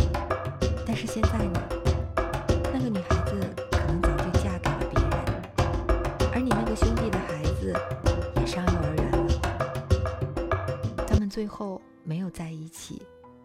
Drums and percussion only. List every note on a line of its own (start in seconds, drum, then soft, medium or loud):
0.00 shekere medium
0.14 djembe slap medium
0.14 shekere soft
0.30 bombo rim loud
0.30 cowbell soft
0.30 djembe tone medium
0.45 bombo rim soft
0.45 djembe slap medium
0.45 high conga medium
0.62 bombo low loud
0.62 cowbell medium
0.62 low conga medium
0.62 djembe bass medium
0.62 shekere medium
0.77 bombo rim soft
0.77 cowbell soft
0.77 djembe slap soft
0.77 shekere soft
0.93 bombo rim soft
0.93 high conga medium
1.08 bombo rim soft
1.08 cowbell soft
1.08 djembe slap medium
1.08 shekere soft
1.23 bombo rim loud
1.23 bombo low loud
1.23 djembe slap soft
1.23 djembe tone medium
1.23 high conga soft
1.23 djembe bass medium
1.23 shekere medium
1.40 cowbell soft
1.40 high conga medium
1.40 djembe tone medium
1.54 djembe slap medium
1.54 djembe slap soft
1.54 high conga soft
1.54 low conga medium
1.70 cowbell medium
1.70 djembe slap medium
1.70 djembe tone medium
1.85 bombo low loud
1.85 cowbell soft
1.85 djembe slap medium
1.85 high conga medium
1.85 djembe bass medium
1.85 shekere medium
2.02 high conga soft
2.17 bombo rim loud
2.17 cowbell soft
2.17 djembe tone medium
2.17 shekere soft
2.33 bombo rim soft
2.33 djembe slap medium
2.33 high conga medium
2.33 shekere soft
2.49 bombo low loud
2.49 cowbell medium
2.49 djembe tone medium
2.49 low conga medium
2.49 djembe bass medium
2.49 shekere medium
2.64 cowbell medium
2.64 djembe slap medium
2.80 high conga medium
2.80 shekere soft
2.95 cowbell soft
2.95 djembe slap medium
3.10 bombo rim loud
3.10 bombo low loud
3.10 high conga soft
3.10 djembe tone medium
3.10 djembe bass medium
3.10 shekere medium
3.27 cowbell medium
3.27 high conga medium
3.42 bombo rim soft
3.42 high conga soft
3.42 low conga medium
3.57 cowbell soft
3.57 djembe slap medium
3.72 bombo low loud
3.72 cowbell soft
3.72 djembe slap soft
3.72 djembe slap loud
3.72 djembe bass medium
3.72 shekere medium
3.88 djembe tone medium
3.88 shekere soft
4.03 bombo rim loud
4.03 cowbell soft
4.03 djembe tone medium
4.03 djembe bass medium
4.18 bombo rim soft
4.18 djembe slap medium
4.18 high conga medium
4.34 bombo low loud
4.34 cowbell medium
4.34 djembe slap medium
4.34 djembe bass medium
4.34 low conga medium
4.34 shekere medium
4.50 cowbell soft
4.66 djembe slap loud
4.66 high conga medium
4.66 shekere soft
4.81 cowbell soft
4.81 djembe slap medium
4.81 djembe tone medium
4.96 bombo rim loud
4.96 bombo low loud
4.96 high conga soft
4.96 djembe tone medium
4.96 djembe bass medium
4.96 shekere medium
5.11 cowbell soft
5.11 djembe slap medium
5.11 high conga medium
5.27 bombo rim soft
5.27 djembe slap medium
5.27 high conga soft
5.27 low conga medium
5.43 djembe slap medium
5.58 bombo low medium
5.58 cowbell soft
5.58 djembe slap soft
5.58 djembe slap loud
5.58 high conga medium
5.58 djembe bass medium
5.58 shekere medium
5.73 djembe tone medium
5.73 shekere soft
5.89 bombo rim medium
5.89 cowbell medium
5.89 djembe tone medium
5.89 djembe bass medium
6.05 bombo rim soft
6.05 djembe slap medium
6.05 high conga medium
6.20 bombo low medium
6.20 cowbell medium
6.20 djembe slap medium
6.20 low conga medium
6.20 djembe bass medium
6.20 shekere medium
6.36 cowbell medium
6.51 djembe slap loud
6.51 high conga medium
6.66 cowbell medium
6.66 djembe slap medium
6.66 djembe tone medium
6.82 bombo rim medium
6.82 bombo low loud
6.82 djembe tone medium
6.82 high conga soft
6.82 djembe bass medium
6.82 shekere medium
6.97 cowbell medium
6.97 djembe slap medium
6.97 high conga medium
7.13 bombo rim soft
7.13 djembe slap medium
7.13 high conga soft
7.13 low conga medium
7.29 cowbell medium
7.29 djembe slap medium
7.44 bombo low loud
7.44 cowbell medium
7.44 djembe slap soft
7.44 high conga medium
7.44 djembe bass medium
7.44 shekere medium
7.60 shekere soft
7.75 bombo rim loud
7.75 cowbell medium
7.75 djembe tone medium
7.90 bombo rim soft
7.90 djembe slap medium
7.90 high conga medium
8.06 bombo rim soft
8.06 bombo low medium
8.06 cowbell medium
8.06 djembe slap soft
8.06 djembe tone loud
8.06 high conga soft
8.06 djembe bass medium
8.06 low conga medium
8.06 shekere medium
8.21 cowbell medium
8.21 high conga soft
8.36 bombo rim soft
8.36 high conga medium
8.36 djembe tone loud
8.52 cowbell soft
8.52 djembe slap medium
8.67 bombo rim loud
8.67 bombo low loud
8.67 djembe slap soft
8.67 djembe tone loud
8.67 djembe tone medium
8.67 djembe bass medium
8.67 shekere medium
8.82 cowbell medium
8.82 high conga medium
8.98 high conga soft
8.98 djembe tone loud
8.98 low conga medium
9.13 cowbell soft
9.13 djembe slap medium
9.13 djembe tone loud
9.13 low conga soft
9.29 bombo rim soft
9.29 bombo low loud
9.29 cowbell soft
9.29 low conga soft
9.29 djembe bass soft
9.29 shekere medium
9.44 bombo rim soft
9.44 djembe slap loud
9.44 low conga medium
9.44 djembe bass soft
9.60 bombo rim loud
9.60 cowbell soft
9.60 djembe slap medium
9.60 high conga medium
9.60 shekere soft
9.75 bombo rim soft
9.75 djembe slap medium
9.75 high conga medium
9.75 shekere soft
9.90 bombo low loud
9.90 cowbell medium
9.90 low conga medium
9.90 djembe bass medium
9.90 shekere medium
10.06 bombo rim medium
10.06 cowbell soft
10.06 shekere soft
10.21 high conga medium
10.21 djembe tone medium
10.37 cowbell soft
10.37 djembe slap medium
10.37 djembe tone medium
10.51 bombo rim loud
10.51 high conga soft
10.51 djembe bass medium
10.67 bombo rim soft
10.67 cowbell medium
10.67 high conga medium
10.67 djembe tone medium
10.83 low conga medium
10.83 shekere soft
10.98 bombo rim medium
10.98 cowbell soft
10.98 djembe tone medium
11.13 bombo low loud
11.13 cowbell soft
11.13 djembe tone medium
11.13 high conga medium
11.13 djembe bass medium
11.13 shekere medium